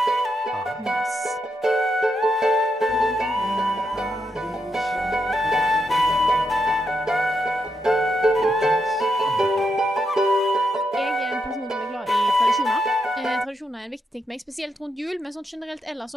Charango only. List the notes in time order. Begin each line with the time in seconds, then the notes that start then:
0.07 B4 D5 F#5
0.46 B4 D5 F#5
0.66 D5 F#5
0.86 B4 D5 F#5
1.25 B4 D5 F#5
1.44 D5 F#5
1.63 A4 C5 D5 F#5 A5
2.02 A4 C5 F#5 A5
2.22 A4 C5 A5
2.42 A4 C5 D5 F#5 A5
2.81 A4 C5 F#5 A5
3.00 A4 C5 A5
3.19 B4 D5 F#5
3.57 B4 D5 F#5
3.77 D5 F#5
3.97 B4 D5 F#5
4.35 B4 D5 F#5
4.54 D5 F#5
4.74 B4 D5 F#5
5.12 B4 D5 F#5
5.32 D5 F#5
5.51 B4 D5 F#5
5.90 B4 D5 F#5
6.10 D5 F#5
6.28 B4 D5 F#5
6.67 B4 D5 F#5
6.87 D5 F#5
7.07 B4 D5 F#5
7.45 B4 D5 F#5
7.65 D5 F#5
7.84 A4 C5 D5 F#5 A5
8.23 A4 C5 F#5 A5
8.42 A4 C5 A5
8.61 A4 C5 D5 F#5 A5
9.00 A4 C5 F#5 A5
9.19 A4 C5 A5
9.39 G4 B4 D5 G5 B5
9.78 B4 D5 G5 B5
9.97 B4 D5 B5
10.16 G4 B4 D5 G5 B5
10.54 B4 D5 G5 B5
10.74 B4 D5 B5
10.93 B4 D5 F#5
11.31 B4 D5 F#5
11.51 D5 F#5
11.70 B4 D5 F#5
12.08 B4 D5 F#5
12.28 D5 F#5
12.47 B4 D5 F#5
12.85 B4 D5 F#5
13.05 D5 F#5
13.24 B4 D5 F#5